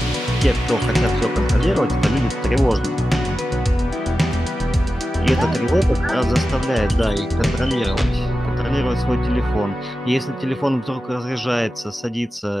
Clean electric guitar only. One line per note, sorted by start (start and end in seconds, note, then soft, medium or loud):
0.14 0.40 B4 medium
0.41 0.54 B3 medium
0.68 0.89 D4 medium
0.96 1.16 F#4 loud
1.23 1.43 B4 medium
1.50 1.70 B3 medium
1.76 1.97 D4 medium
2.04 2.16 F#4 medium
2.31 2.56 B4 medium
2.58 2.70 B3 medium
2.85 3.05 D4 medium
3.12 3.32 F#4 loud
3.39 3.59 B4 medium
3.66 3.86 B3 medium
3.93 4.13 E4 loud
4.20 4.32 G4 medium
4.47 4.72 B4 medium
4.74 4.86 B3 medium
5.01 5.22 E4 medium
5.28 5.49 G4 loud
5.55 5.76 B4 medium
5.82 6.02 B3 medium
6.09 6.30 E4 medium
6.36 6.48 G4 medium
6.63 6.89 B4 medium
6.90 7.02 B3 medium
7.17 7.38 E4 medium
7.44 7.65 G4 medium
7.71 7.92 B4 medium
7.98 8.23 B3 medium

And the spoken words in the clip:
те, кто хотят все контролировать, это люди тревожные. И эта тревога как раз заставляет, да, их контролировать, контролировать свой телефон. И если телефон вдруг разряжается, садится,